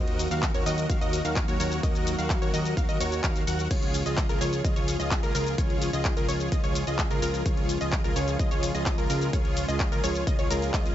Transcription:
Already playing: D#2 D#3 F#3 A#3 F#4 A#4 D#5
0.08 closed hi-hat
0.19 open hi-hat, shaker
0.31 D#2 F#4 A#4 F5, closed hi-hat, shaker
0.43 kick, clap, closed hi-hat, shaker
0.54 D#2 F#4 A#4 C#5, closed hi-hat, shaker
0.66 D#2 F#4 A#4 D#5, open hi-hat, shaker
0.78 closed hi-hat, shaker
0.90 D#2 F#4 A#4 F5, kick, closed hi-hat, shaker
1.01 D#2 F#4 A#4 D#5, closed hi-hat, shaker
1.13 open hi-hat, shaker
1.25 D#2 F#4 A#4 F5, closed hi-hat, shaker
1.36 kick, clap, closed hi-hat, shaker
1.48 D#2 F#4 A#4 C#5, closed hi-hat, shaker
1.60 D#2 F#4 A#4 C#5, open hi-hat, shaker
1.72 closed hi-hat, shaker
1.83 D#2 A#4 D#5, kick, closed hi-hat, shaker
1.95 closed hi-hat, shaker
2.07 open hi-hat, shaker
2.18 D#2 F#4 A#4 F5, closed hi-hat, shaker
2.30 kick, clap, closed hi-hat, shaker
2.42 D#2 F#4 A#4 C#5, closed hi-hat, shaker
2.54 D#2 F#4 A#4 D#5, open hi-hat, shaker
2.65 closed hi-hat, shaker
2.77 D#2 F#4 A#4 F5, kick, closed hi-hat, shaker
2.89 D#2 F#4 A#4 D#5, closed hi-hat, shaker
3.00 D#2 F#4 A#4 C#5, open hi-hat, shaker
3.12 closed hi-hat, shaker
3.24 D#2 F#4 A#4 F5, kick, clap, closed hi-hat, shaker
3.36 closed hi-hat, shaker
3.47 D#2 F#4 A#4 F#5, open hi-hat, shaker
3.59 closed hi-hat, shaker
3.71 C#2 C#3 F3 G#3 F4 G#4 C#5, kick, closed hi-hat, crash, shaker
3.83 closed hi-hat
3.94 open hi-hat, shaker
4.06 C#2 F4 G#4 D#5, closed hi-hat, shaker
4.17 kick, clap, closed hi-hat, shaker
4.29 C#2 F4 G#4 A#4, closed hi-hat, shaker
4.41 C#2 F4 G#4 C#5, open hi-hat, shaker
4.53 closed hi-hat, shaker
4.64 C#2 F4 G#4 D#5, kick, closed hi-hat, shaker
4.76 C#2 F4 G#4 C#5, closed hi-hat, shaker
4.88 open hi-hat, shaker
5.00 C#2 F4 G#4 D#5, closed hi-hat, shaker
5.11 kick, clap, closed hi-hat, shaker
5.23 C#2 F4 G#4 A#4, closed hi-hat, shaker
5.35 C#2 F4 G#4 A#4, open hi-hat, shaker
5.47 closed hi-hat, shaker
5.58 C#2 F4 G#4 C#5, kick, closed hi-hat, shaker
5.70 closed hi-hat
5.82 open hi-hat, shaker
5.93 C#2 F4 G#4 D#5, closed hi-hat, shaker
6.05 kick, clap, closed hi-hat, shaker
6.17 C#2 F4 G#4 A#4, closed hi-hat, shaker
6.28 C#2 F4 G#4 C#5, open hi-hat, shaker
6.40 closed hi-hat, shaker
6.52 C#2 F4 G#4 D#5, kick, closed hi-hat, shaker
6.64 C#2 F4 G#4 C#5, closed hi-hat, shaker
6.75 open hi-hat, shaker
6.87 C#2 F4 G#4 D#5, closed hi-hat, shaker
6.99 kick, clap, closed hi-hat, shaker
7.10 C#2 F4 G#4 A#4, closed hi-hat, shaker
7.22 C#2 F4 G#4 A#4, open hi-hat, shaker
7.34 closed hi-hat, shaker
7.46 C#2 F4 G#4 C#5, kick, closed hi-hat, shaker
7.57 closed hi-hat
7.69 open hi-hat, shaker
7.81 C#2 F4 G#4 D#5, closed hi-hat, shaker
7.92 kick, clap, closed hi-hat, shaker
8.04 C#2 F4 G#4 A#4, closed hi-hat, shaker
8.16 C#2 F4 G#4 C#5, open hi-hat, shaker
8.28 closed hi-hat, shaker
8.39 C#2 G#4 D#5, kick, closed hi-hat, shaker
8.51 C#2 F4 G#4 C#5, closed hi-hat, shaker
8.63 open hi-hat, shaker
8.75 C#2 F4 G#4 D#5, closed hi-hat, shaker
8.86 kick, clap, closed hi-hat, shaker
8.98 C#2 F4 G#4 A#4, closed hi-hat, shaker
9.10 C#2 F4 G#4 A#4, open hi-hat, shaker
9.22 closed hi-hat, shaker
9.33 C#2 F4 G#4 C#5, kick, closed hi-hat, shaker
9.45 closed hi-hat
9.57 open hi-hat, shaker
9.68 C#2 F4 G#4 D#5, closed hi-hat, shaker
9.80 kick, clap, closed hi-hat, shaker
9.92 C#2 F4 G#4 A#4, closed hi-hat, shaker
10.04 C#2 F4 G#4 C#5, open hi-hat, shaker
10.15 closed hi-hat, shaker
10.27 C#2 F4 G#4 D#5, kick, closed hi-hat, shaker
10.39 C#2 F4 G#4 C#5, closed hi-hat, shaker
10.50 C#2 F4 G#4 A#4, open hi-hat, shaker
10.62 closed hi-hat, shaker
10.74 C#2 D#5, kick, clap, closed hi-hat, shaker
10.86 closed hi-hat, shaker

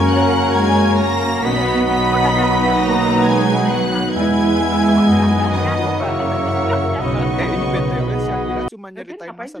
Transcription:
Already playing: F#2 C#3 G#3 A#3 C#4 F#4 A#4 C#5 G#5 A#5 G#6
0.11 F#3 F#5 F#6
0.53 G#3 G#5 G#6
0.98 A#3 A#5 A#6
1.43 B1 D#3 F#3 B3 D#4 F#4 B4 D#5 F#5 B5 B6
1.86 B3 B5 B6
2.76 A#6
2.81 A#3 A#5
3.23 G#5 G#6
3.27 G#3
3.68 F#3 F#5 F#6
4.11 G#6
4.15 E2 E3 G#3 B3 E4 B4 E5 G#5
4.20 G#3
5.07 F#2 F#3 B3 D#4 F#4 B4 D#5 F#5
5.12 D#3
5.52 D#3 D#5 D#6
5.99 C#3 E3 A#3 E4 F#4 A#4 C#5 E5 F#5 C#6
6.99 B1 C#3 B3 D#4 F#4 B4 C#5 D#5 F#5 C#6
7.03 D#3
7.99 B2 B3 F#4 G#4 B4 D#5 F#5 B5
8.51 F#4

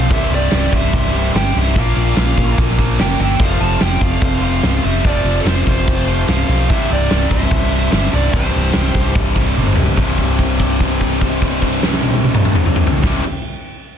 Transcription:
Already playing: F3 F5
0.09 C1 C2 G2 C3 G3 E4 C5 E5, kick, crash
0.30 C1, crash
0.34 G4 D5
0.51 C1, snare, crash
0.72 C1 C5 E5, kick, crash
0.93 C1, kick, crash
1.06 snare
1.13 C2 G2 C3, crash
1.33 G1 C2 G2 G5, snare, crash
1.37 C3 C5
1.55 C1 C2 G2 C3 G3 E4 C5 E5, crash
1.75 A#1 A#2 F3 A#3 D4 F4 A#4, kick, crash
1.79 A#3 D5 F5
1.96 A#1, crash
2.16 A#1, snare, crash
2.37 A#1, kick, crash
2.58 A#1, kick, crash
2.70 snare
2.78 A#2 F3 A#3, kick, crash
2.98 F1 A#2 F3 A#3 D5 G5, snare, crash
3.19 G1 A#2 F3 A#3 D4 F4 A#4 E5 G5, crash
3.38 F1 F2 C3 F3 A3 C4 F4 F5, kick, crash
3.42 F3 C5
3.60 F1 F5 A5, crash
3.80 F1 C5 G5, snare, crash
4.01 F1 D5 F5, kick, crash
4.21 F1 C5 F5, kick, crash
4.41 F2 C3 F3 C5 F5, crash
4.63 C1 F2 C3, snare, crash
4.67 F3
4.83 F1 F2 C3 F3 A3 C4 F4 C5 E5, crash
5.04 F1 F2 C3 F3 A3 C4 F4 A4 D5, kick, crash
5.24 F1, crash
5.40 F4 A4
5.45 F1 F4 C5, snare, crash
5.66 F1 F4 C5, kick, crash
5.88 F1, kick, crash
6.07 F2 C3 F3, crash
6.28 C1 F2 C3 F3 C5 F5, snare, crash
6.48 B1 F2 C3 F3 A3 C4 F4, crash
6.68 C1 C2 G2 C3 G3 C5 E5, kick, crash
6.73 C3 E4
6.90 C1 G4 D5, crash
7.10 C1, snare, crash
7.29 C1 C5, kick, crash
7.33 E5
7.42 snare
7.51 C1, kick, crash
7.62 snare
7.72 C2 G2 C3, crash
7.92 G1 C2 G2 C3 C5 E5, snare, crash
8.11 C1 G2 C3 G3 E4 A4 D5, crash
8.15 C2
8.33 C1 C2 G2 C3 G3 E4 G4 C5, kick, crash
8.54 C1, crash
8.73 C1, snare, crash
8.95 C1, kick, crash
9.15 C1, kick, crash
9.35 G2 C3, kick, crash
9.39 C2
9.56 G1 C2 G2 C3, high tom
9.66 mid tom
9.75 C1 C3 G3 E4, mid tom
9.79 C2 G2
9.86 floor tom
9.95 C1 C2 G2, kick, crash
10.00 C3 G3 E4
10.18 kick, crash
10.28 crash
10.39 kick, crash
10.50 crash
10.60 kick, crash
10.70 crash
10.80 kick, crash
10.91 crash
11.01 kick, crash
11.12 crash
11.21 kick, crash
11.32 crash
11.42 kick, crash
11.52 crash
11.62 kick, crash
11.72 crash
11.83 snare
11.93 snare
12.03 high tom
12.14 high tom
12.24 high tom
12.34 mid tom
12.45 mid tom
12.55 mid tom
12.66 mid tom
12.76 mid tom
12.87 floor tom
12.98 floor tom
13.02 C1 C2 G2 C3 G3, kick, snare, crash
13.06 E4

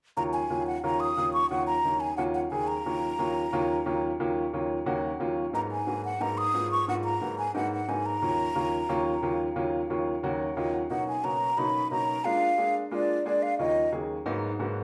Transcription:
0.17 D#2 F#3 A#3 C#4 F4 A#5
0.33 G#5
0.50 D#2 F#3 A#3 C#4 F4
0.67 F#5
0.83 D#2 F#3 A#3 C#4 F4 A#5
1.00 D#6
1.17 D#2 F#3 A#3 C#4 F4
1.33 C#6
1.50 D#2 F#3 A#3 C#4 F4 F#5
1.67 A#5
1.84 D#2 F#3 A#3 C#4 D#4
2.00 G#5
2.17 D#2 F#3 A#3 C#4 F4 F#5
2.34 F#5
2.51 D#2 F#3 A#3 C#4 G#4 G#5
2.68 A#5
2.86 D#2 F#3 A#3 C#4 F4
3.19 D#2 F#3 A#3 C#4 F4
3.53 D#2 F#3 A#3 C#4 F4
3.86 D#2 F#3 A#3 C#4 F4
4.20 D#2 F#3 A#3 C#4 F4
4.53 D#2 F#3 A#3 C#4 F4
4.86 D#2 F#3 A#3 C#4 F#4
5.20 D#2 F#3 A#3 C#4 F4
5.53 G#2 F#3 A#3 B3 D#4 A#5
5.72 G#5
5.87 G#2 F#3 A#3 B3 F#4
6.05 F#5
6.20 G#2 F#3 A#3 B3 D#4 A#5
6.38 D#6
6.54 G#2 F#3 A#3 B3 F4
6.72 C#6
6.88 G#2 F#3 A#3 B3 F4 F#5
7.05 A#5
7.21 G#2 F#3 A#3 B3 F#4
7.38 G#5
7.54 G#2 F#3 A#3 B3 D#4 F#5
7.72 F#5
7.88 G#2 F#3 A#3 B3 D#4 G#5
8.06 A#5
8.22 D#2 F#3 A#3 C#4 F4
8.55 D#2 F#3 A#3 C#4 F4
8.89 D#2 F#3 A#3 C#4 F4
9.22 D#2 F#3 A#3 C#4 F4
9.56 D#2 F#3 A#3 C#4 F4
9.90 D#2 F#3 A#3 C#4 F4
10.23 D#2 F#3 A#3 C#4 F#4
10.40 C#5
10.57 D#2 F#3 A#3 C#4 F4 D#5
10.73 F#5
10.90 B2 F#3 A#3 C#4 D#4 F#5
11.08 G#5
11.24 B2 F#3 A#3 C#4 F#4 A#5
11.57 B2 F#3 A#3 C#4 D#4 B5
11.91 B2 F#3 A#3 C#4 D#4 A#5
12.24 G#3 A#3 D4 F4 F5
12.58 G#3 A#3 D4 G#4
12.91 G#3 A#3 D4 F4 D5
13.25 G#3 A#3 D4 G#4 D5
13.43 F5
13.59 D#2 F#3 A#3 C#4 F4 D#5
13.92 D#2 F#3 A#3 C#4 G#4
14.26 G#2 F#3 A#3 B3 D#4
14.59 G#2 F#3 A#3 B3 F#4

